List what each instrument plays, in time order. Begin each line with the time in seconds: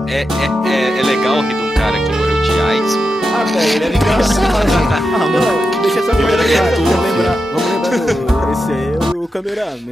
Already playing: upright bass D2, hammered dulcimer F#3
0.29 hammered dulcimer F#3 A3 D4, snare, closed hi-hat
0.64 violin F#4, clarinet F#4
0.70 clarinet D#4
0.76 clarinet F#4, violin F#4
1.00 hammered dulcimer D3 A3 D4, clarinet G4, violin G4, snare, closed hi-hat
1.11 violin G4 A4
1.32 clarinet A4 A#4
1.40 violin A4
1.72 hammered dulcimer F#3, clarinet A#4
1.76 upright bass D2, hammered dulcimer D4, violin A#4, kick, closed hi-hat
2.08 clarinet A4, violin A4
2.49 hammered dulcimer F#3 A3 D4, snare, closed hi-hat
2.66 violin A4
2.82 clarinet G4
3.20 hammered dulcimer F#3 A3 D4, clarinet F#4, violin F#4, snare, closed hi-hat
3.56 clarinet D#4, violin D#4
3.93 upright bass G1, hammered dulcimer G3 A#3 D4, kick, closed hi-hat
4.67 hammered dulcimer G3 A#3 D4, snare, closed hi-hat
5.03 clarinet F#4, violin F#4
5.38 hammered dulcimer G3 A#3 D4, snare, closed hi-hat
5.56 violin F#4
5.74 violin G4, clarinet G4
6.09 upright bass D#2, hammered dulcimer G3 A#3 D#4, clarinet A4, violin A4, kick, closed hi-hat
6.46 clarinet A#4, violin A#4
6.55 clarinet A#4 C5
6.61 violin A#4
6.82 hammered dulcimer G3 A#3 C4, clarinet A4, violin A4, snare, closed hi-hat
7.56 hammered dulcimer G3 A#3 D#4, violin A4, snare, closed hi-hat
8.27 upright bass D2, hammered dulcimer F#3 A3 D4, kick, closed hi-hat
9.00 hammered dulcimer F#3 A3 D4, snare, closed hi-hat